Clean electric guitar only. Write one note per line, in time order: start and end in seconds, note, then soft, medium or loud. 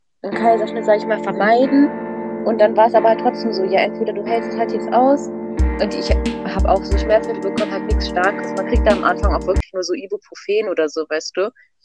0.32 0.65 A#2 medium
0.32 0.65 F3 medium
0.32 0.65 A3 medium
0.32 0.63 D4 medium
0.64 1.63 F3 soft
0.64 1.64 A3 soft
0.64 1.67 D4 soft
1.62 2.93 A#2 medium
1.62 2.95 F3 medium
1.62 2.95 A3 medium
1.67 2.96 D4 medium
2.94 3.28 A#2 medium
2.94 3.29 F3 medium
2.94 3.28 A3 medium
2.94 3.26 D4 medium
3.28 4.27 F3 soft
3.28 4.28 A3 soft
3.28 4.31 D4 soft
4.26 5.57 A#2 medium
4.26 5.59 F3 medium
4.26 5.61 A3 medium
4.31 5.62 D4 medium
5.57 6.91 D#3 medium
5.57 6.91 G3 medium
5.62 6.92 A#3 medium
5.62 6.92 D4 medium
6.91 7.56 D#3 medium
6.91 7.57 G3 medium
6.91 7.58 A#3 medium
6.91 7.58 D4 medium
7.56 8.22 D#3 soft
7.56 8.25 G3 medium
7.56 8.26 A#3 medium
7.56 8.25 D4 medium
8.23 9.54 D#3 medium
8.23 9.55 G3 medium
8.23 9.55 A#3 medium
8.28 9.56 D4 medium
9.54 9.60 D#3 medium
9.54 9.60 G3 medium
9.54 9.60 A#3 medium
9.54 9.60 D4 medium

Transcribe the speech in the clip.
einen Kaiserschnitt, sage ich mal, vermeiden. Und dann war es aber halt trotzdem so, ja, entweder du hältst es halt jetzt aus und ich habe auch so Schmerzmittel bekommen, halt nichts Starkes. Man kriegt da am Anfang auch wirklich nur so Ibuprofen oder so, weißt du.